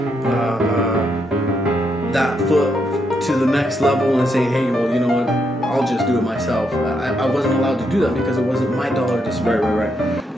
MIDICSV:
0, 0, Header, 1, 2, 480
1, 0, Start_track
1, 0, Key_signature, -4, "minor"
1, 0, Tempo, 721154
1, 1596, Time_signature, 4, 2, 24, 8
1, 6790, End_track
2, 0, Start_track
2, 0, Title_t, "Grand piano"
2, 0, Program_c, 0, 0
2, 0, Note_on_c, 0, 64, 79
2, 42, Note_on_c, 0, 48, 75
2, 144, Note_off_c, 0, 64, 0
2, 158, Note_off_c, 0, 48, 0
2, 162, Note_on_c, 0, 67, 65
2, 163, Note_on_c, 0, 46, 82
2, 163, Note_on_c, 0, 60, 75
2, 310, Note_off_c, 0, 67, 0
2, 311, Note_off_c, 0, 46, 0
2, 311, Note_off_c, 0, 60, 0
2, 399, Note_on_c, 0, 44, 86
2, 399, Note_on_c, 0, 58, 69
2, 399, Note_on_c, 0, 64, 68
2, 514, Note_on_c, 0, 43, 79
2, 516, Note_off_c, 0, 44, 0
2, 547, Note_off_c, 0, 58, 0
2, 548, Note_off_c, 0, 64, 0
2, 628, Note_on_c, 0, 65, 65
2, 629, Note_on_c, 0, 56, 64
2, 630, Note_on_c, 0, 41, 79
2, 633, Note_off_c, 0, 43, 0
2, 781, Note_off_c, 0, 41, 0
2, 781, Note_off_c, 0, 56, 0
2, 871, Note_on_c, 0, 61, 66
2, 872, Note_on_c, 0, 44, 81
2, 981, Note_on_c, 0, 43, 76
2, 991, Note_off_c, 0, 44, 0
2, 1021, Note_off_c, 0, 61, 0
2, 1097, Note_off_c, 0, 65, 0
2, 1101, Note_on_c, 0, 60, 72
2, 1102, Note_on_c, 0, 41, 81
2, 1102, Note_on_c, 0, 68, 76
2, 1105, Note_off_c, 0, 43, 0
2, 1255, Note_off_c, 0, 60, 0
2, 1348, Note_on_c, 0, 58, 63
2, 1466, Note_on_c, 0, 56, 61
2, 1468, Note_off_c, 0, 58, 0
2, 1574, Note_off_c, 0, 41, 0
2, 1574, Note_off_c, 0, 68, 0
2, 1588, Note_off_c, 0, 56, 0
2, 1588, Note_on_c, 0, 67, 71
2, 1591, Note_on_c, 0, 43, 75
2, 1705, Note_on_c, 0, 72, 71
2, 1827, Note_off_c, 0, 72, 0
2, 1829, Note_on_c, 0, 70, 75
2, 1947, Note_on_c, 0, 68, 66
2, 1949, Note_off_c, 0, 70, 0
2, 2066, Note_on_c, 0, 70, 84
2, 2067, Note_off_c, 0, 68, 0
2, 2186, Note_off_c, 0, 70, 0
2, 2188, Note_on_c, 0, 72, 80
2, 2307, Note_off_c, 0, 72, 0
2, 2312, Note_on_c, 0, 74, 81
2, 2426, Note_on_c, 0, 75, 74
2, 2428, Note_off_c, 0, 74, 0
2, 2522, Note_off_c, 0, 67, 0
2, 2523, Note_off_c, 0, 43, 0
2, 2544, Note_on_c, 0, 44, 68
2, 2545, Note_off_c, 0, 75, 0
2, 2546, Note_on_c, 0, 65, 70
2, 2547, Note_on_c, 0, 77, 76
2, 2662, Note_on_c, 0, 74, 74
2, 2666, Note_off_c, 0, 77, 0
2, 2695, Note_off_c, 0, 44, 0
2, 2783, Note_off_c, 0, 74, 0
2, 2787, Note_on_c, 0, 48, 69
2, 2789, Note_on_c, 0, 72, 78
2, 2907, Note_off_c, 0, 72, 0
2, 2908, Note_on_c, 0, 70, 69
2, 3025, Note_on_c, 0, 72, 79
2, 3027, Note_off_c, 0, 70, 0
2, 3146, Note_off_c, 0, 72, 0
2, 3154, Note_on_c, 0, 74, 82
2, 3271, Note_off_c, 0, 74, 0
2, 3272, Note_on_c, 0, 75, 78
2, 3388, Note_on_c, 0, 77, 73
2, 3390, Note_off_c, 0, 75, 0
2, 3484, Note_off_c, 0, 65, 0
2, 3489, Note_off_c, 0, 48, 0
2, 3507, Note_off_c, 0, 77, 0
2, 3510, Note_on_c, 0, 47, 68
2, 3511, Note_on_c, 0, 79, 80
2, 3512, Note_on_c, 0, 62, 68
2, 3661, Note_off_c, 0, 79, 0
2, 3747, Note_on_c, 0, 80, 83
2, 3866, Note_off_c, 0, 80, 0
2, 3871, Note_on_c, 0, 79, 79
2, 3977, Note_off_c, 0, 47, 0
2, 3986, Note_on_c, 0, 77, 75
2, 3988, Note_off_c, 0, 79, 0
2, 3989, Note_on_c, 0, 43, 64
2, 4137, Note_off_c, 0, 77, 0
2, 4139, Note_off_c, 0, 43, 0
2, 4229, Note_on_c, 0, 41, 65
2, 4229, Note_on_c, 0, 75, 80
2, 4347, Note_off_c, 0, 75, 0
2, 4349, Note_on_c, 0, 74, 73
2, 4379, Note_off_c, 0, 41, 0
2, 4445, Note_off_c, 0, 62, 0
2, 4467, Note_off_c, 0, 74, 0
2, 4471, Note_on_c, 0, 39, 64
2, 4471, Note_on_c, 0, 67, 68
2, 4471, Note_on_c, 0, 72, 70
2, 4621, Note_off_c, 0, 39, 0
2, 4621, Note_off_c, 0, 72, 0
2, 4708, Note_on_c, 0, 44, 68
2, 4708, Note_on_c, 0, 75, 76
2, 4828, Note_off_c, 0, 75, 0
2, 4831, Note_on_c, 0, 74, 74
2, 4859, Note_off_c, 0, 44, 0
2, 4939, Note_off_c, 0, 67, 0
2, 4950, Note_off_c, 0, 74, 0
2, 4952, Note_on_c, 0, 43, 70
2, 4952, Note_on_c, 0, 63, 64
2, 4952, Note_on_c, 0, 72, 81
2, 5103, Note_off_c, 0, 43, 0
2, 5195, Note_on_c, 0, 41, 63
2, 5313, Note_off_c, 0, 41, 0
2, 5321, Note_on_c, 0, 39, 58
2, 5423, Note_off_c, 0, 63, 0
2, 5423, Note_off_c, 0, 72, 0
2, 5437, Note_off_c, 0, 39, 0
2, 5440, Note_on_c, 0, 67, 53
2, 5444, Note_on_c, 0, 43, 52
2, 5445, Note_on_c, 0, 71, 67
2, 5559, Note_off_c, 0, 71, 0
2, 5567, Note_on_c, 0, 74, 60
2, 5593, Note_off_c, 0, 43, 0
2, 5681, Note_off_c, 0, 74, 0
2, 5683, Note_on_c, 0, 44, 58
2, 5683, Note_on_c, 0, 72, 62
2, 5799, Note_off_c, 0, 72, 0
2, 5808, Note_on_c, 0, 71, 59
2, 5832, Note_off_c, 0, 44, 0
2, 5909, Note_off_c, 0, 67, 0
2, 5922, Note_off_c, 0, 71, 0
2, 5926, Note_on_c, 0, 43, 52
2, 5926, Note_on_c, 0, 72, 62
2, 5927, Note_on_c, 0, 65, 58
2, 6041, Note_off_c, 0, 72, 0
2, 6048, Note_on_c, 0, 74, 61
2, 6074, Note_off_c, 0, 43, 0
2, 6161, Note_on_c, 0, 75, 69
2, 6162, Note_off_c, 0, 74, 0
2, 6165, Note_on_c, 0, 41, 62
2, 6278, Note_off_c, 0, 75, 0
2, 6290, Note_on_c, 0, 77, 59
2, 6312, Note_off_c, 0, 41, 0
2, 6390, Note_off_c, 0, 65, 0
2, 6403, Note_off_c, 0, 77, 0
2, 6405, Note_on_c, 0, 63, 56
2, 6405, Note_on_c, 0, 79, 71
2, 6409, Note_on_c, 0, 39, 55
2, 6520, Note_off_c, 0, 79, 0
2, 6530, Note_on_c, 0, 75, 62
2, 6553, Note_off_c, 0, 63, 0
2, 6555, Note_off_c, 0, 39, 0
2, 6643, Note_off_c, 0, 75, 0
2, 6650, Note_on_c, 0, 41, 60
2, 6650, Note_on_c, 0, 62, 61
2, 6650, Note_on_c, 0, 74, 67
2, 6762, Note_off_c, 0, 74, 0
2, 6790, Note_off_c, 0, 41, 0
2, 6790, Note_off_c, 0, 62, 0
2, 6790, End_track
0, 0, End_of_file